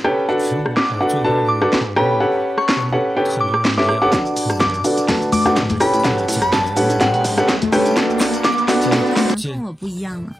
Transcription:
0.04 C#4 G4 A4 B4 G5, cross-stick
0.29 D4 F#4 A4 B4 F#5
0.66 cross-stick
0.77 D6, snare
1.01 D4 F#4 A4 B4 F#5
1.25 D4 F#4 A4 B4 A5
1.49 D6
1.62 D4 F#4 A4 B4 F#5, cross-stick
1.73 snare
1.96 C#4 G4 A4 B4 G5 B5, cross-stick
2.20 C#4 G4 A4 B4 F#5
2.58 C#6, cross-stick
2.68 C#6, snare
2.92 C#4 G4 A4 B4 F#5
3.16 C#4 G4 A4 B4 G5
3.40 D6
3.53 D6, cross-stick
3.65 snare
3.77 C#4 G4 A4 B4 E5 D6, snare
3.88 D6, cross-stick
4.01 C#4 G4 A4 B4 F#5 D6
4.12 D2 D4 F#4 A4, kick, snare, closed hi-hat, tambourine, riser, shaker
4.25 tambourine, shaker
4.37 D1, open hi-hat, shaker
4.50 cross-stick, closed hi-hat, tambourine, shaker
4.60 D2 D6, kick, snare, tambourine, shaker
4.74 tambourine, shaker
4.84 D1 D4 F#4 A4 B4 F#5, open hi-hat, shaker
4.97 D1, closed hi-hat, tambourine, shaker
5.08 D2 D4 F#4 A4 B4 A5, kick, snare, closed hi-hat, open hi-hat, tambourine, high conga, shaker
5.22 tambourine, shaker
5.32 D1 D6, open hi-hat, high conga, shaker
5.45 D4 F#4 A4 B4 F#5, cross-stick, snare, closed hi-hat, tambourine, high conga, shaker
5.56 D2, kick, snare, closed hi-hat, tambourine, shaker
5.69 closed hi-hat, tambourine, high conga, shaker
5.80 A2 C#4 G4 A4 B4 G5 B5, cross-stick, open hi-hat, shaker
5.94 A2, closed hi-hat, tambourine, shaker
6.04 A1 C#4 G4 A4 B4 F#5, kick, snare, closed hi-hat, tambourine, shaker
6.18 tambourine, shaker
6.28 A2, snare, open hi-hat, shaker
6.42 B5, cross-stick, closed hi-hat, tambourine, shaker
6.53 A1 A5, kick, snare, tambourine, shaker
6.66 tambourine, shaker
6.76 G2 C#4 G4 A4 B4 F#5, open hi-hat, shaker
6.90 G2, closed hi-hat, tambourine, shaker
7.01 G1 C#4 G4 A4 B4 F#5 G5, kick, snare, closed hi-hat, tambourine, shaker
7.14 F#5, closed hi-hat, tambourine, shaker
7.25 G2, kick, snare, open hi-hat, shaker
7.38 C#4 G4 A4 B4 F#5, cross-stick, snare, closed hi-hat, tambourine, shaker
7.49 G1, kick, snare, closed hi-hat, tambourine, shaker
7.62 closed hi-hat, tambourine, high conga, shaker
7.73 G2 C#4 G4 A4 B4 G5, cross-stick, open hi-hat, high conga, shaker
7.86 G2, closed hi-hat, tambourine, shaker
7.96 D2 D4 F#4 A4 B4 F#5, kick, snare, closed hi-hat, tambourine, shaker
8.10 tambourine, shaker
8.21 D1, snare, open hi-hat, shaker
8.34 closed hi-hat, tambourine, shaker
8.44 D2 D6, kick, snare, tambourine, shaker
8.58 tambourine, shaker
8.68 D1 D4 F#4 A4 B4 F#5, snare, open hi-hat, shaker
8.82 D1, closed hi-hat, tambourine, shaker
8.92 D2 D4 F#4 A4 B4 F#5, kick, snare, closed hi-hat, open hi-hat, tambourine, high conga, shaker
9.05 tambourine, shaker
9.16 snare, open hi-hat, high conga, shaker
9.29 snare, closed hi-hat, tambourine, high conga, shaker

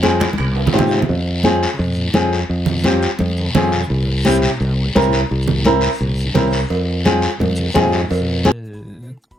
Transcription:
Already playing: F2
0.02 C4 F4 G#4, high conga, high timbale, short guiro
0.20 high conga, high timbale, short guiro
0.33 high conga
0.38 C2, high timbale, long guiro
0.56 high timbale
0.67 low conga
0.73 G#2 C4 F4 G4, low timbale, short guiro
0.79 low conga
0.91 low timbale, short guiro
1.02 low conga
1.09 F2, long guiro
1.43 C4 F4 G#4, high conga, short guiro
1.63 short guiro
1.79 F2, long guiro
2.14 F2 C4 F4 G#4, high conga, short guiro
2.33 short guiro
2.49 F2, long guiro
2.66 low conga
2.84 C4 F4 G4, high conga, short guiro
3.03 short guiro
3.19 F2, high conga, long guiro
3.55 F2 C4 F4 G#4, high conga, low conga, short guiro
3.72 short guiro
3.90 C2, long guiro
4.25 C4 E4 G4, high conga, short guiro
4.42 short guiro
4.60 C2, long guiro
4.95 C2 C4 E4 A#4, high conga, short guiro
5.13 short guiro
5.29 C2, long guiro
5.48 low conga
5.64 C4 E4 A#4, high conga, short guiro
5.81 short guiro
5.99 C2, long guiro
6.34 C2 C4 E4 A#4, high conga, low conga, short guiro
6.53 short guiro
6.70 F2, cowbell, long guiro
7.05 C4 F4 G#4, high conga, short guiro
7.22 short guiro
7.39 F2, cowbell, high conga, long guiro
7.74 F2 C4 F4 G#4, high conga, low timbale, short guiro
7.92 short guiro
8.10 F2, cowbell, long guiro
8.45 C4 F4 G#4, high conga, short guiro

